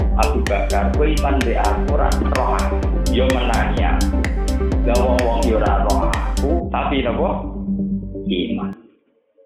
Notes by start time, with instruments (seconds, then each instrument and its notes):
Already playing: analog synth pad D3 G3 C4
0.00 synth arpeggio sound G3
0.11 analog synth bass C2, synth arpeggio sound G3, analog synth lead G4
0.23 analog synth bass C2, synth arpeggio sound D4, analog synth lead A4, open hi-hat
0.35 analog synth bass C2, synth arpeggio sound G3, analog synth lead G4
0.47 synth arpeggio sound G3, analog synth lead G4, finger snap, kick
0.59 synth arpeggio sound D4, analog synth lead D5
0.70 analog synth bass C2, synth arpeggio sound G3, analog synth lead G4, open hi-hat
0.82 analog synth bass C2, synth arpeggio sound G3, analog synth lead D5
0.94 synth arpeggio sound D4, analog synth lead G4, kick
1.06 synth arpeggio sound G3, analog synth lead G4
1.17 analog synth bass C2, synth arpeggio sound G3, analog synth lead D5, open hi-hat
1.29 analog synth bass C2, synth arpeggio sound D4, analog synth lead G4
1.41 synth arpeggio sound G3, analog synth lead G4, finger snap, kick
1.53 synth arpeggio sound G3
1.65 analog synth bass C2, synth arpeggio sound D4, analog synth lead G4, open hi-hat
1.77 analog synth bass G1, synth arpeggio sound G3, analog synth lead G4
1.88 synth arpeggio sound G3, analog synth lead D5, kick
2.00 analog synth bass C2, synth arpeggio sound D4, analog synth lead G4
2.12 analog synth bass C2, synth arpeggio sound G3, analog synth lead G4, open hi-hat
2.24 analog synth bass C2, synth arpeggio sound G3, analog synth lead D5
2.35 synth arpeggio sound D4, analog synth lead G4, finger snap, kick
2.48 synth arpeggio sound G3, analog synth lead G4
2.59 analog synth bass C2, synth arpeggio sound G3, analog synth lead D5, open hi-hat
2.71 analog synth bass C2, synth arpeggio sound D4, analog synth lead G4
2.83 synth arpeggio sound G3, analog synth pad A3, analog synth lead G4, kick
2.95 synth arpeggio sound G3, analog synth lead C4
3.06 analog synth bass C2, analog synth lead C4, synth arpeggio sound D4, open hi-hat
3.18 analog synth bass C2, synth arpeggio sound G3, analog synth lead G4
3.30 synth arpeggio sound G3, analog synth lead C4, finger snap, kick
3.42 synth arpeggio sound D4, analog synth lead G4
3.54 analog synth bass C2, synth arpeggio sound G3, analog synth lead C4, open hi-hat
3.66 analog synth bass G1, synth arpeggio sound G3
3.77 analog synth lead C4, synth arpeggio sound D4, kick
3.89 analog synth bass C2, synth arpeggio sound G3, analog synth lead C4
4.01 analog synth bass C2, synth arpeggio sound G3, analog synth lead D4, open hi-hat
4.13 analog synth bass C2, analog synth lead C4, synth arpeggio sound D4
4.24 synth arpeggio sound G3, analog synth lead C4, finger snap, kick
4.37 synth arpeggio sound G3, analog synth lead G4
4.48 analog synth bass C2, analog synth lead C4, synth arpeggio sound D4, open hi-hat
4.60 analog synth bass C2, synth arpeggio sound G3, analog synth lead G4
4.72 synth arpeggio sound G3, analog synth lead C4, kick
4.84 analog synth lead C4, synth arpeggio sound D4
4.95 analog synth bass C2, synth arpeggio sound G3, analog synth lead G4, open hi-hat
5.07 analog synth bass C2, synth arpeggio sound G3, analog synth lead C4
5.19 analog synth lead C4, synth arpeggio sound D4, finger snap, kick
5.31 synth arpeggio sound G3
5.43 analog synth bass C2, synth arpeggio sound G3, analog synth lead C4, open hi-hat
5.55 analog synth bass G1, analog synth lead C4, synth arpeggio sound D4
5.66 synth arpeggio sound G3, analog synth lead G4, kick
5.78 analog synth bass G1, synth arpeggio sound G3, analog synth lead C4
5.90 analog synth bass C2, analog synth lead C4, synth arpeggio sound G4, open hi-hat
6.02 analog synth bass G1, analog synth lead E4, synth arpeggio sound D5
6.13 analog synth lead C4, synth arpeggio sound D4, finger snap, kick
6.26 analog synth lead C4, synth arpeggio sound G5
6.37 analog synth bass C2, synth arpeggio sound G3, analog synth lead D4, open hi-hat
6.49 analog synth bass C2, analog synth lead C4, synth arpeggio sound C4
6.61 analog synth pad G2 G3 D4 A#4 D5, synth arpeggio sound G3, analog synth lead G4, impact
6.73 analog synth lead G3, synth arpeggio sound D4
6.84 analog synth lead G3, synth arpeggio sound G3
6.96 synth arpeggio sound G3, analog synth lead G4
7.08 analog synth lead G3, synth arpeggio sound D4
7.20 synth arpeggio sound G3, analog synth lead G4
7.32 synth arpeggio sound G3, analog synth lead G3
7.44 synth arpeggio sound D4
7.55 analog synth lead G3, synth arpeggio sound G3
7.67 analog synth lead G3, synth arpeggio sound G3
7.79 synth stab G2 D3 G3, analog synth lead D4, synth arpeggio sound D4
7.91 analog synth lead G3, synth arpeggio sound G3
8.02 synth arpeggio sound G3, analog synth lead G3
8.15 synth arpeggio sound D4, analog synth lead G4
8.26 synth arpeggio sound G3, analog synth lead G3
8.38 synth arpeggio sound G3, analog synth lead G4
8.50 analog synth lead G3, synth arpeggio sound D4
8.62 analog synth lead G3, synth arpeggio sound G3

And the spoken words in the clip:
Abu Bakar, kau iman di aku, roh aku, yo menangi aku. Lah wong-wong ya ora roh aku, tapi napa? Iman.